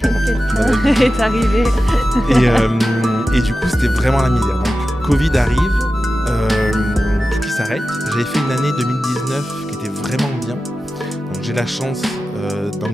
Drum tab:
CC |------------------------------------------------------------------------------------------------|------------------------------------------------------------------------------------------------|------------------------------------------------------------------------------------------------|------------------------------------------------------------------------------------------------|
HH |x-----------x-----------x--x--x--x--x-----------x-----------x-----------x-----------o-----------|x-----------x-----------x-----------x-----------x-----------x-----------x-----------------------|x-----------x-----------x-----------x-----------x-----------x-----------x-----------o-----------|x-----------x-----------x-----------x-----------x-----------x-----------x-----------------------|
CP |------------------------------------------------x-----------------------------------------------|------------------------------------------------x-----------------------------------------------|------------------------------------------------x-----------------------------------------------|------------------------------------------------x-----------------------------------------------|
SD |------------------------------------------------o-----------r-----------------------------r-----|------------------------------------------------o-----------r-----------------------------r-----|------------------------------------------------o-----------r-----------------------------r-----|------------------------------------------------o-----------r-----------------------------r-----|
BD |------------------------------------------------------------------------o-----------o-----o-----|o-----------------------------------------------------------------------o-----------------------|------------------------------------------------------------------------o-----------o-----o-----|o-----------------------------------------------------------------------o-----------------------|

CC |------------------------------------------------------------------------------------------------|x-----------------------------------------------------------------------------------------------|------------------------------------------------------------------------------------------------|
HH |x-----------x-----------x--x--x--x--x-----------x-----------x-----------x-----------o-----------|x-----------x-----------x-----x-----x---x---x---x-----------x-----------x-----------x-----------|x-----------x-----------x-----------x-----------x-----------------------x-----------x-----------|
CP |------------------------------------------------x-----------------------------------------------|------------------------------------------------x-----------------------------------------------|------------------------------------------------x-----------------------------------------------|
SD |------------------------------------------------o-----------r-----------------------------r-----|------------------------------------------------o-----------------------------------------r-----|------------------------------------------------o-----------------------------------------r-----|
BD |------------------------------------------------------------------------------------------------|------------------------------------------------------------------------------------------------|------------------------------------------------------------------------------------------------|